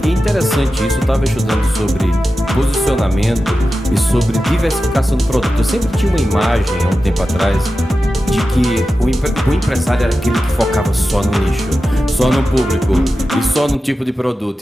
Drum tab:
HH |--o---o---o---o-|--o---o---o---o-|--o---o---o---o-|--o---o---o---o-|
SH |xx-xxx-xxx-xxx-x|xx-xxx-xxx-xxx-x|xx-xxx-xxx-xxx-x|xx-xxx-xxx-xxx-x|
CP |----x-------x---|----x-------x---|----x-------x---|----x-------x---|
T2 |-o-o------------|--------o----o--|-o-o------------|--------o----o--|
BD |o---o---o---o---|o---o---o---o---|o---o---o---o---|o---o---o---o---|

HH |--o---o---o---o-|--o---o---o---o-|--o---o---o---o-|
SH |xx-xxx-xxx-xxx-x|xx-xxx-xxx-xxx-x|xx-xxx-xxx-xxx-x|
CP |----x-------x---|----x-------x---|----x----x--x---|
T2 |-o-o------------|--------o----o--|-o-o------------|
BD |o---o---o---o---|o---o---o---o---|o---o---o-------|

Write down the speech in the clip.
E interessante isso, eu estava estudando sobre posicionamento e sobre diversificação do produto. Eu sempre tinha uma imagem, há um tempo atrás, de que o, o bom empresário era aquele que focava só no nicho, só no público e só no tipo de produto.